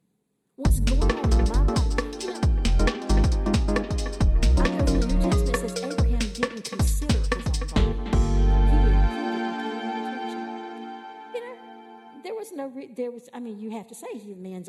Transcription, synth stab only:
0, 0, Header, 1, 2, 480
1, 0, Start_track
1, 0, Tempo, 444444
1, 702, Time_signature, 4, 2, 24, 8
1, 14966, End_track
2, 0, Start_track
2, 0, Title_t, "Synth stab"
2, 0, Program_c, 0, 62
2, 1097, Note_on_c, 0, 58, 76
2, 1098, Note_on_c, 0, 65, 70
2, 1098, Note_on_c, 0, 67, 71
2, 1098, Note_on_c, 0, 69, 86
2, 1402, Note_off_c, 0, 58, 0
2, 1402, Note_off_c, 0, 65, 0
2, 1402, Note_off_c, 0, 67, 0
2, 1402, Note_off_c, 0, 69, 0
2, 1422, Note_on_c, 0, 58, 88
2, 1422, Note_on_c, 0, 65, 83
2, 1422, Note_on_c, 0, 67, 81
2, 1422, Note_on_c, 0, 69, 95
2, 1557, Note_off_c, 0, 58, 0
2, 1557, Note_off_c, 0, 65, 0
2, 1557, Note_off_c, 0, 67, 0
2, 1557, Note_off_c, 0, 69, 0
2, 1817, Note_on_c, 0, 58, 74
2, 1817, Note_on_c, 0, 65, 66
2, 1817, Note_on_c, 0, 67, 65
2, 1817, Note_on_c, 0, 69, 77
2, 1891, Note_off_c, 0, 58, 0
2, 1891, Note_off_c, 0, 65, 0
2, 1891, Note_off_c, 0, 67, 0
2, 1891, Note_off_c, 0, 69, 0
2, 3017, Note_on_c, 0, 63, 74
2, 3017, Note_on_c, 0, 65, 71
2, 3018, Note_on_c, 0, 56, 81
2, 3018, Note_on_c, 0, 70, 91
2, 3091, Note_off_c, 0, 56, 0
2, 3091, Note_off_c, 0, 63, 0
2, 3091, Note_off_c, 0, 65, 0
2, 3091, Note_off_c, 0, 70, 0
2, 3341, Note_on_c, 0, 56, 86
2, 3341, Note_on_c, 0, 63, 81
2, 3342, Note_on_c, 0, 65, 78
2, 3342, Note_on_c, 0, 67, 98
2, 3477, Note_off_c, 0, 56, 0
2, 3477, Note_off_c, 0, 63, 0
2, 3477, Note_off_c, 0, 65, 0
2, 3477, Note_off_c, 0, 67, 0
2, 3736, Note_on_c, 0, 65, 74
2, 3736, Note_on_c, 0, 67, 92
2, 3737, Note_on_c, 0, 56, 81
2, 3737, Note_on_c, 0, 63, 72
2, 3810, Note_off_c, 0, 65, 0
2, 3810, Note_off_c, 0, 67, 0
2, 3811, Note_off_c, 0, 56, 0
2, 3811, Note_off_c, 0, 63, 0
2, 3976, Note_on_c, 0, 56, 83
2, 3976, Note_on_c, 0, 63, 77
2, 3977, Note_on_c, 0, 65, 74
2, 3977, Note_on_c, 0, 68, 91
2, 4122, Note_off_c, 0, 56, 0
2, 4122, Note_off_c, 0, 63, 0
2, 4122, Note_off_c, 0, 65, 0
2, 4122, Note_off_c, 0, 68, 0
2, 4938, Note_on_c, 0, 54, 76
2, 4938, Note_on_c, 0, 61, 69
2, 4938, Note_on_c, 0, 63, 70
2, 4938, Note_on_c, 0, 65, 82
2, 5242, Note_off_c, 0, 54, 0
2, 5242, Note_off_c, 0, 61, 0
2, 5242, Note_off_c, 0, 63, 0
2, 5242, Note_off_c, 0, 65, 0
2, 5262, Note_on_c, 0, 54, 87
2, 5262, Note_on_c, 0, 65, 97
2, 5263, Note_on_c, 0, 61, 82
2, 5263, Note_on_c, 0, 63, 81
2, 5397, Note_off_c, 0, 54, 0
2, 5397, Note_off_c, 0, 65, 0
2, 5398, Note_off_c, 0, 61, 0
2, 5398, Note_off_c, 0, 63, 0
2, 5658, Note_on_c, 0, 54, 73
2, 5658, Note_on_c, 0, 61, 64
2, 5658, Note_on_c, 0, 63, 68
2, 5658, Note_on_c, 0, 65, 81
2, 5731, Note_off_c, 0, 54, 0
2, 5731, Note_off_c, 0, 61, 0
2, 5731, Note_off_c, 0, 63, 0
2, 5731, Note_off_c, 0, 65, 0
2, 8382, Note_on_c, 0, 58, 84
2, 8382, Note_on_c, 0, 65, 78
2, 8382, Note_on_c, 0, 67, 79
2, 8382, Note_on_c, 0, 69, 97
2, 8543, Note_off_c, 0, 58, 0
2, 8543, Note_off_c, 0, 65, 0
2, 8543, Note_off_c, 0, 67, 0
2, 8543, Note_off_c, 0, 69, 0
2, 8777, Note_on_c, 0, 58, 85
2, 8777, Note_on_c, 0, 65, 77
2, 8777, Note_on_c, 0, 67, 81
2, 8778, Note_on_c, 0, 69, 94
2, 13457, Note_off_c, 0, 58, 0
2, 13457, Note_off_c, 0, 65, 0
2, 13457, Note_off_c, 0, 67, 0
2, 13457, Note_off_c, 0, 69, 0
2, 14966, End_track
0, 0, End_of_file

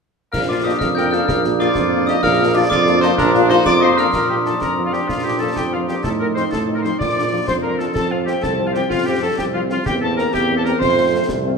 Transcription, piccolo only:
0, 0, Header, 1, 2, 480
1, 0, Start_track
1, 0, Key_signature, -2, "major"
1, 0, Tempo, 317460
1, 502, Time_signature, 6, 3, 24, 8
1, 17504, End_track
2, 0, Start_track
2, 0, Title_t, "Piccolo"
2, 0, Program_c, 0, 72
2, 5553, Note_on_c, 0, 86, 118
2, 5789, Note_on_c, 0, 84, 93
2, 5812, Note_off_c, 0, 86, 0
2, 6014, Note_off_c, 0, 84, 0
2, 6023, Note_on_c, 0, 82, 78
2, 6114, Note_off_c, 0, 82, 0
2, 6265, Note_on_c, 0, 82, 64
2, 6356, Note_off_c, 0, 82, 0
2, 6494, Note_on_c, 0, 79, 56
2, 6585, Note_off_c, 0, 79, 0
2, 6740, Note_on_c, 0, 81, 57
2, 6964, Note_off_c, 0, 81, 0
2, 6997, Note_on_c, 0, 82, 74
2, 7325, Note_off_c, 0, 82, 0
2, 7352, Note_on_c, 0, 77, 56
2, 7456, Note_on_c, 0, 79, 60
2, 7478, Note_off_c, 0, 77, 0
2, 7700, Note_on_c, 0, 77, 65
2, 7723, Note_off_c, 0, 79, 0
2, 7941, Note_on_c, 0, 79, 61
2, 7963, Note_off_c, 0, 77, 0
2, 8189, Note_on_c, 0, 81, 66
2, 8212, Note_off_c, 0, 79, 0
2, 8433, Note_on_c, 0, 79, 73
2, 8456, Note_off_c, 0, 81, 0
2, 8674, Note_on_c, 0, 77, 64
2, 8697, Note_off_c, 0, 79, 0
2, 8902, Note_off_c, 0, 77, 0
2, 8911, Note_on_c, 0, 79, 60
2, 9002, Note_off_c, 0, 79, 0
2, 9163, Note_on_c, 0, 81, 69
2, 9254, Note_off_c, 0, 81, 0
2, 9395, Note_on_c, 0, 82, 60
2, 9485, Note_off_c, 0, 82, 0
2, 9623, Note_on_c, 0, 84, 71
2, 9846, Note_off_c, 0, 84, 0
2, 9874, Note_on_c, 0, 81, 70
2, 9964, Note_off_c, 0, 81, 0
2, 10246, Note_on_c, 0, 82, 61
2, 10295, Note_off_c, 0, 82, 0
2, 10361, Note_on_c, 0, 84, 68
2, 10576, Note_off_c, 0, 84, 0
2, 10585, Note_on_c, 0, 86, 73
2, 10980, Note_off_c, 0, 86, 0
2, 11304, Note_on_c, 0, 84, 90
2, 11395, Note_off_c, 0, 84, 0
2, 11546, Note_on_c, 0, 82, 55
2, 11768, Note_off_c, 0, 82, 0
2, 11798, Note_on_c, 0, 81, 69
2, 11889, Note_off_c, 0, 81, 0
2, 12036, Note_on_c, 0, 81, 77
2, 12269, Note_on_c, 0, 77, 68
2, 12292, Note_off_c, 0, 81, 0
2, 12507, Note_off_c, 0, 77, 0
2, 12525, Note_on_c, 0, 79, 70
2, 12749, Note_on_c, 0, 81, 85
2, 12772, Note_off_c, 0, 79, 0
2, 13111, Note_on_c, 0, 77, 61
2, 13133, Note_off_c, 0, 81, 0
2, 13228, Note_off_c, 0, 77, 0
2, 13244, Note_on_c, 0, 79, 75
2, 13462, Note_on_c, 0, 77, 78
2, 13484, Note_off_c, 0, 79, 0
2, 13686, Note_on_c, 0, 79, 71
2, 13708, Note_off_c, 0, 77, 0
2, 13931, Note_off_c, 0, 79, 0
2, 13940, Note_on_c, 0, 81, 72
2, 14031, Note_off_c, 0, 81, 0
2, 14185, Note_on_c, 0, 79, 83
2, 14276, Note_off_c, 0, 79, 0
2, 14432, Note_on_c, 0, 77, 70
2, 14523, Note_off_c, 0, 77, 0
2, 14668, Note_on_c, 0, 77, 75
2, 14759, Note_off_c, 0, 77, 0
2, 14924, Note_on_c, 0, 79, 87
2, 15139, Note_off_c, 0, 79, 0
2, 15162, Note_on_c, 0, 81, 82
2, 15378, Note_off_c, 0, 81, 0
2, 15399, Note_on_c, 0, 82, 83
2, 15631, Note_on_c, 0, 79, 98
2, 15653, Note_off_c, 0, 82, 0
2, 15988, Note_off_c, 0, 79, 0
2, 15996, Note_on_c, 0, 81, 77
2, 16103, Note_off_c, 0, 81, 0
2, 16115, Note_on_c, 0, 82, 85
2, 16206, Note_off_c, 0, 82, 0
2, 16370, Note_on_c, 0, 84, 89
2, 17028, Note_off_c, 0, 84, 0
2, 17504, End_track
0, 0, End_of_file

